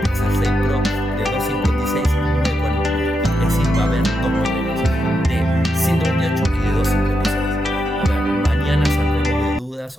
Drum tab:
HH |xxxxxxxx|xxxxxxxx|xxxxxxxx|
SD |--o---o-|--o---o-|--o---o-|
BD |o---oo--|----oo--|o---oo--|